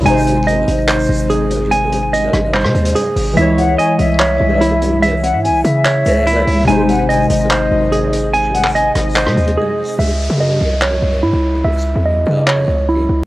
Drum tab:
HH |x-x-x-x-x---x-x-|x-x-x-x-x-xxx-o-|x-x-x-x-x---x-x-|x-x-x-x-x-x-x-o-|
CP |--------x-------|--------x-------|--------x-------|--------x-------|
SD |----------------|------r--r------|----------------|----------------|

HH |x-x-x-x-x---x-x-|x-x-x-x-x-xx----|----------------|----------------|
CP |--------x-------|---x----x-------|--------x-------|--------x-------|
SD |----------------|------r--r------|----------------|----------------|